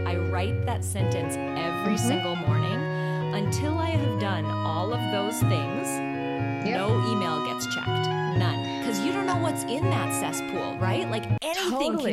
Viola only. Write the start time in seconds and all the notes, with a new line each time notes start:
Already playing: F#4
0.99 B4
1.24 C#5
1.48 D#5
1.97 F#5
2.34 F5
2.47 D#5
2.72 C#5
3.21 B4
3.45 A#4
3.95 B4
4.18 C#5
4.44 D#5
4.92 F#5
5.29 F5
5.41 D#5
5.65 C#5
6.15 B4
6.39 A#4
6.89 D#5
7.62 F5
7.85 F#5
8.11 G#5
8.34 A#5
8.83 F5
9.82 C#5
10.06 D#5
10.31 F5
10.55 D#5
10.80 C#5
11.04 A#4
11.30 B4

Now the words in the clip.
I write that sentence every mm-hmm. single morning until I have done all of those things. Yep. No email gets checked. None. Because you don't know what's in that cesspool, right? Like anything totally.